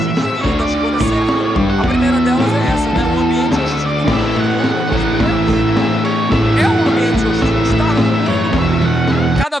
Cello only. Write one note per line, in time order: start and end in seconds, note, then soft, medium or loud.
0.00 0.17 A2 medium
0.21 0.45 A2 soft
0.46 0.97 D2 loud
1.00 1.52 A2 medium
1.55 1.82 G2 medium
1.83 2.36 E2 loud
2.40 2.66 A2 medium
2.68 2.94 D2 medium
2.95 3.48 E2 medium
3.52 4.04 D2 medium
4.08 4.25 A2 loud
4.36 4.53 A2 loud
4.63 4.98 A2 medium
5.20 5.37 A2 loud
5.48 5.65 A2 medium
5.76 6.10 A2 medium
6.33 6.49 A2 loud
6.59 6.76 F#2 medium
6.88 7.05 A2 medium
7.15 7.32 A3 medium
7.43 7.60 A2 medium
7.71 7.87 A2 medium
7.99 8.16 A2 loud
8.26 8.43 F#2 medium
8.53 8.70 E2 medium
8.81 8.98 E2 loud
9.10 9.43 E2 medium